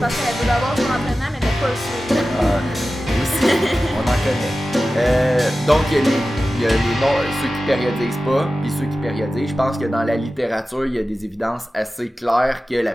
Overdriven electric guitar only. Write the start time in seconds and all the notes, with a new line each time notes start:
0.09 G2 D3 G3
0.42 G2 D3 G3
1.42 F2 C3 F3
3.07 F2 C3 F3
3.40 F2 C3 F3
4.06 G2 D3 G3
5.71 G2 D3 G3
6.03 G2 D3 G3
6.68 G2 D3
6.72 G3